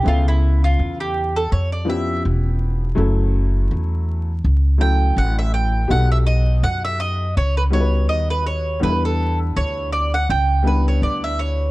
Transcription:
X:1
M:4/4
L:1/16
Q:"Swing 16ths" 1/4=82
K:Bm
V:1 name="Mandolin"
^E =E2 ^E2 G2 A c d =e2 z4 | z8 z2 g2 f e g2 | f e ^d2 f e d2 c B c2 d B c2 | B A2 z c2 d f g2 B c d e c2 |]
V:2 name="Grand piano"
[C,B,CAe]8 z2 [^E,B,C=EG]6 | [F,A,CEA]8 z2 [F,A,CEA]6 | [B,^DFGA]8 z2 [G,B,DFAB]6 | [G,B,DEAB]8 z2 [G,B,DEB]6 |]
V:3 name="Upright bass" clef=bass
C,,4 E,,4 ^E,,4 =E,,,4 | F,,,4 E,,4 C,,4 A,,,4 | B,,,4 F,,4 C,,4 ^D,,4 | E,,4 D,,4 C,,4 D,,4 |]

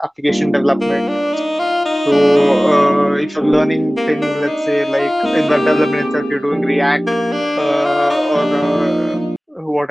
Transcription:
X:1
M:6/8
L:1/16
Q:3/8=77
K:Eb
V:1 name="Tenor saxophone"
z6 B,2 D2 E2 | F2 E2 D2 E4 z2 | z6 B,2 D2 E2- | E2 F2 E2 G4 z2 |
z6 B,2 D2 E2 | F2 E2 D2 E4 z2 |]
V:2 name="Reed electric piano"
z2 [G,B,DEF]6 z4 | z4 [G,B,DEF]2 [G,B,DEF] [G,B,EFd]2 z [G,B,DEF]2 | z2 [A,B,CEG]6 z4 | z4 [A,B,CEB]2 [A,B,CEB] [A,B,CEB]2 z [A,B,CEA]2 |
z2 [F,B,DEG]6 z4 | z4 [F,B,DEG]2 [F,B,DEG] [F,B,EFd]2 z [F,B,DEF]2 |]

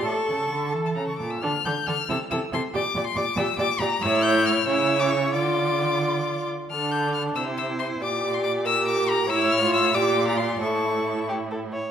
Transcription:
X:1
M:6/8
L:1/16
Q:3/8=91
K:Dm
V:1 name="Violin"
^c'6 z a b c' d' e' | f'2 g'2 f'2 e'2 e'2 c'2 | d'3 c' d'2 e'2 d'2 b2 | e'2 g'2 f'2 e'3 d' ^c'2 |
d'8- d'2 z2 | f'2 g'2 f'2 e'2 e'2 c'2 | d'3 c' d'2 e'2 d'2 b2 | e'2 f'2 e'2 d'3 b c'2 |
^c'6 z6 |]
V:2 name="Violin"
A8- A2 z2 | A2 A2 A2 A2 A2 A2 | d2 d2 d2 d2 d2 d2 | ^c6 c6 |
d8- d2 z2 | A6 c6 | d6 B6 | ^c6 d6 |
A6 G2 A2 ^c2 |]
V:3 name="Viola"
A8- A2 z2 | D2 D2 D2 E2 E2 E2 | G2 G2 G2 G2 G2 G2 | E6 E6 |
F8- F2 z2 | D6 E6 | G6 G6 | E3 F3 G3 F3 |
E8- E2 z2 |]
V:4 name="Cello" clef=bass
A,,2 ^C,2 D,2 E,2 C,2 B,,2 | D,2 D,2 D,2 C,2 C,2 C,2 | B,,2 B,,2 B,,2 B,,2 B,,2 B,,2 | A,,6 ^C,6 |
D,8- D,2 z2 | D,6 C,6 | B,,12 | A,,6 B,,6 |
A,,8- A,,2 z2 |]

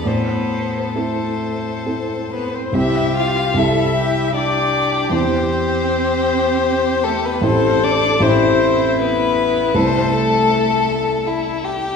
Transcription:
X:1
M:3/4
L:1/16
Q:1/4=77
K:Am
V:1 name="Violin"
A8- A2 B c | [K:C] e2 f2 e4 d4 | c8- c2 A B | c2 d2 c4 B4 |
A8- A2 z2 |]
V:2 name="Violin"
c4 c6- c z | [K:C] G4 A2 G2 G4- | G12 | A4 E8 |
c2 A6 E2 G2 |]
V:3 name="Grand piano"
A,,4 [CEA]4 [CEA]4 | [K:C] [C,,CEG]4 [C,,CEG]8 | [E,,CEG]12 | [A,,,A,EG]4 [A,,,A,EG]8 |
[C,,A,EA]12 |]
V:4 name="Cello"
B,4 A,4 z2 B, C | [K:C] E2 F2 E4 D4 | C8- C2 A, B, | C2 D2 C4 B,4 |
A,8- A,2 z2 |]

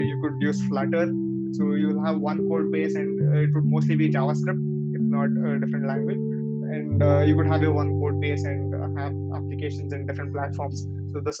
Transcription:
X:1
M:4/4
L:1/8
Q:1/4=64
K:G
V:1 name="Felt piano"
a z6 z | z8 | z8 |]
V:2 name="Tine electric piano"
C, G, E2 G,2 G2 | D, A, F2 A,2 A2 | [G,,D,DGBg]8 |]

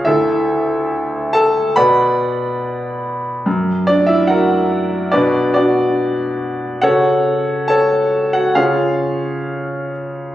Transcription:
X:1
M:4/4
L:1/16
Q:1/4=70
K:F#m
V:1 name="Grand piano"
[EAe]6 [Aa]2 [Bdfb]6 z2 | z2 [Dd] [Ee] [F^Af]4 [DFBd]2 [DFd]6 | [FAcf]4 [Aca]3 [Ff] [^EGc^e]6 z2 |]
V:2 name="Grand piano" clef=bass
D,,8 B,,8 | F,,8 B,,8 | C,8 C,8 |]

